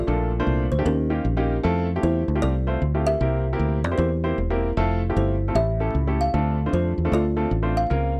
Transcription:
0.00 0.68 F4 medium
0.00 0.68 A4 medium
0.00 0.74 D5 loud
0.07 0.41 A#1 loud
0.07 0.68 A#2 medium
0.07 0.30 A3 medium
0.07 0.30 A#3 medium
0.07 0.30 D4 medium
0.07 0.30 F4 medium
0.07 0.30 A4 medium
0.40 0.64 A3 medium
0.40 0.64 A#3 medium
0.40 0.64 D4 medium
0.40 0.64 F4 medium
0.40 0.64 C5 medium
0.47 0.68 C2 medium
0.72 0.84 D2 medium
0.72 0.86 C5 medium
0.78 0.86 A3 medium
0.78 0.86 A#3 medium
0.78 0.86 D4 medium
0.78 0.86 F4 medium
0.78 0.86 G4 medium
0.85 1.19 D#2 loud
0.85 1.46 D#3 medium
0.85 1.60 C#4 medium
0.85 1.60 G4 medium
0.85 1.46 A#4 medium
1.10 1.23 A#3 medium
1.10 1.23 C#4 medium
1.10 1.23 D#4 medium
1.10 1.23 F4 medium
1.10 1.23 G4 medium
1.25 1.58 A#1 medium
1.37 1.56 A#3 medium
1.37 1.56 C#4 medium
1.37 1.55 D#4 medium
1.37 1.55 F4 medium
1.37 1.55 G4 medium
1.63 1.98 F2 loud
1.63 1.87 A3 medium
1.63 1.87 C4 medium
1.63 1.86 E4 medium
1.63 1.86 F4 medium
1.63 1.86 A4 loud
1.96 2.21 A3 medium
1.96 2.21 C4 medium
1.96 2.21 E4 medium
1.96 2.21 F4 medium
1.96 2.21 G4 medium
2.03 2.25 E2 medium
2.03 2.78 E4 medium
2.03 2.42 A4 medium
2.03 2.44 C5 medium
2.28 2.40 D2 medium
2.35 2.52 A3 medium
2.35 2.52 C4 medium
2.35 2.52 E4 medium
2.35 2.53 F4 medium
2.35 2.53 G4 medium
2.42 2.76 C2 loud
2.42 3.17 A4 medium
2.42 3.08 D5 loud
2.67 2.80 A3 medium
2.67 2.80 C4 medium
2.67 2.80 E4 medium
2.67 2.80 F4 medium
2.67 2.80 C5 medium
2.82 3.15 D2 medium
2.94 3.13 A3 medium
2.94 3.12 C4 medium
2.94 3.13 E4 medium
2.94 3.13 F4 medium
2.94 3.13 G4 medium
3.07 3.81 G4 medium
3.07 3.82 A#4 medium
3.07 3.87 E5 loud
3.21 3.54 C2 loud
3.21 3.81 C3 medium
3.21 3.43 A#3 medium
3.21 3.43 C4 medium
3.21 3.43 E4 medium
3.21 3.43 G4 medium
3.21 3.43 A#4 medium
3.53 3.77 A#3 medium
3.53 3.77 C4 medium
3.53 3.77 E4 medium
3.53 3.77 G4 medium
3.53 3.78 A#4 medium
3.59 3.84 D2 medium
3.84 3.97 F2 medium
3.84 3.98 D5 loud
3.91 4.09 A#3 medium
3.91 4.09 C4 medium
3.91 4.09 E4 medium
3.91 4.09 G4 medium
3.91 4.09 C5 medium
3.98 4.32 E2 loud
3.98 4.73 E4 medium
3.98 4.73 G4 medium
3.98 4.59 C5 medium
4.24 4.37 A#3 medium
4.24 4.37 C4 medium
4.24 4.37 E4 medium
4.24 4.37 G4 medium
4.24 4.37 C5 medium
4.38 4.71 E1 medium
4.50 4.69 A#3 medium
4.50 4.69 C4 medium
4.50 4.69 E4 medium
4.50 4.69 G4 medium
4.50 4.69 A#4 medium
4.77 5.10 F1 loud
4.77 5.00 A3 medium
4.77 5.00 C4 medium
4.77 5.00 E4 medium
4.77 5.00 F4 medium
4.77 5.00 A4 loud
5.10 5.34 A3 medium
5.10 5.34 C4 medium
5.10 5.34 E4 medium
5.10 5.34 F4 medium
5.10 5.34 G4 medium
5.16 5.50 G1 medium
5.16 5.53 E4 medium
5.16 5.53 A4 medium
5.16 5.57 C5 medium
5.48 5.56 A3 medium
5.48 5.55 C4 medium
5.48 5.55 E4 medium
5.48 5.56 F4 medium
5.48 5.55 A4 medium
5.55 5.89 A1 loud
5.55 6.16 A2 medium
5.55 6.30 G4 medium
5.55 6.30 C#5 medium
5.55 6.22 E5 loud
5.80 5.93 A3 medium
5.80 5.93 C#4 medium
5.80 5.93 E4 medium
5.80 5.93 G4 medium
5.80 5.93 A4 medium
5.95 6.28 C#2 medium
6.07 6.26 A3 medium
6.07 6.25 C#4 medium
6.07 6.25 E4 medium
6.07 6.26 G4 medium
6.07 6.26 A4 medium
6.21 6.33 F5 medium
6.34 6.67 D2 loud
6.34 6.94 D3 medium
6.34 6.56 A3 medium
6.34 6.56 C4 medium
6.34 6.56 D4 medium
6.34 6.57 F4 medium
6.34 6.56 A4 medium
6.66 6.91 A3 medium
6.66 6.91 C4 medium
6.66 6.91 D4 medium
6.66 6.91 F4 medium
6.66 6.91 C5 medium
6.73 6.94 F2 medium
6.73 7.13 F4 medium
6.73 7.13 A4 medium
6.73 7.14 C5 medium
6.98 7.10 E2 medium
7.05 7.22 A3 medium
7.05 7.22 C4 medium
7.05 7.22 D4 medium
7.05 7.22 F4 medium
7.05 7.22 A4 medium
7.12 7.45 D2 medium
7.12 7.88 F4 medium
7.12 7.88 A4 medium
7.12 7.79 D5 loud
7.36 7.50 A3 medium
7.36 7.50 C4 medium
7.36 7.50 D4 medium
7.36 7.50 F4 medium
7.36 7.50 A4 medium
7.51 7.84 A1 loud
7.63 7.81 A3 medium
7.63 7.81 C4 medium
7.63 7.81 D4 medium
7.63 7.81 F4 medium
7.63 7.81 C5 medium
7.77 7.90 F5 loud
7.90 8.19 C#2 loud
7.90 8.19 C#3 medium
7.90 8.13 A#3 medium
7.90 8.13 C4 medium
7.90 8.13 C#4 medium
7.90 8.13 F4 medium
7.90 8.13 A#4 medium

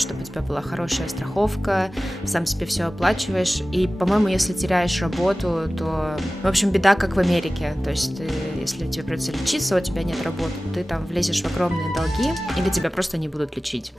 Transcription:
0.00 1.41 C3 medium
0.00 1.41 G3 medium
0.00 1.41 C4 medium
0.00 1.41 E4 medium
0.00 1.41 A4 medium
0.13 0.23 C3 medium
0.39 0.49 C2 medium
0.65 0.86 C3 medium
0.92 1.02 C2 medium
0.92 snare loud
1.18 1.28 C3 medium
1.44 1.65 G1 medium
1.44 3.52 G2 medium
1.44 3.52 G3 medium
1.44 3.52 B3 medium
1.44 3.52 D4 medium
1.44 3.52 A4 medium
1.71 1.81 G2 medium
1.97 2.07 G1 medium
1.97 snare loud
2.23 2.34 G2 medium
2.50 2.60 G1 medium
2.76 2.86 G2 medium
3.02 3.13 G1 medium
3.02 snare loud
3.29 3.39 G2 medium
3.55 3.76 D2 medium
3.55 5.62 F#3 medium
3.55 5.62 A3 medium
3.55 5.62 D4 medium
3.55 5.62 A4 medium
3.81 3.92 A1 medium
4.07 4.18 D2 medium
4.07 snare loud
4.34 4.44 A1 medium
4.60 4.70 D2 medium
4.86 5.07 A1 medium
5.13 5.23 D2 medium
5.13 snare loud
5.39 5.49 A1 medium
5.65 5.86 E2 medium
5.65 7.73 G3 medium
5.65 7.73 B3 medium
5.65 7.73 E4 medium
5.65 7.73 B4 medium
5.92 6.02 E1 medium
6.18 6.28 E2 medium
6.18 snare loud
6.44 6.55 E1 medium
6.71 6.81 E2 medium
6.97 7.18 E1 medium
7.23 7.34 E2 medium
7.23 snare loud
7.50 7.70 E1 medium
7.76 7.97 C2 medium
7.76 9.83 C3 medium
7.76 9.83 G3 medium
7.76 9.83 C4 medium
7.76 9.83 E4 medium
7.76 9.83 A4 medium
8.03 8.13 C3 medium
8.29 8.39 C2 medium
8.29 snare loud
8.55 8.65 C3 medium
8.81 8.92 C2 medium
9.08 9.28 C3 medium
9.34 9.44 C2 medium
9.34 snare loud
9.60 9.71 C3 medium
9.86 10.07 G1 loud
9.86 11.94 G2 medium
9.86 11.94 G3 medium
9.86 11.94 B3 medium
9.86 11.94 D4 medium
9.86 11.94 A4 medium
10.13 10.23 G2 medium
10.13 snare medium
10.39 10.49 G1 medium
10.39 snare loud
10.65 10.76 G2 medium
10.92 11.02 G1 medium
11.18 11.39 G2 loud
11.44 11.55 G1 medium
11.44 snare loud
11.71 11.91 G2 medium
11.71 11.95 B5 medium
11.97 12.18 D2 loud
11.97 12.33 F#3 medium
11.97 12.33 A3 medium
11.97 12.33 D4 medium
11.97 12.33 A4 medium
11.97 12.52 A5 loud
11.97 kick loud
11.97 closed hi-hat medium
11.97 crash loud
12.10 closed hi-hat soft
12.23 12.34 A1 medium
12.23 closed hi-hat loud
12.36 12.73 F#3 medium
12.36 12.73 A3 medium
12.36 12.73 D4 medium
12.36 12.73 A4 medium
12.36 closed hi-hat medium
12.50 12.60 D2 medium
12.50 12.72 G5 loud
12.50 kick loud
12.50 snare loud
12.50 clap loud
12.50 closed hi-hat medium
12.63 kick medium
12.63 closed hi-hat soft
12.76 12.83 A1 medium
12.76 12.83 F#3 medium
12.76 12.83 A3 medium
12.76 12.83 D4 medium
12.76 12.83 A4 loud
12.76 12.83 A5 loud
12.76 closed hi-hat loud

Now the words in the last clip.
чтобы у тебя была хорошая страховка, сам себе все оплачиваешь, и, по-моему, если теряешь работу, то, в общем, беда как в Америке, то есть ты, если тебе придется лечиться, у тебя нет работы, ты там влезешь в огромные долги, или тебя просто не будут лечить.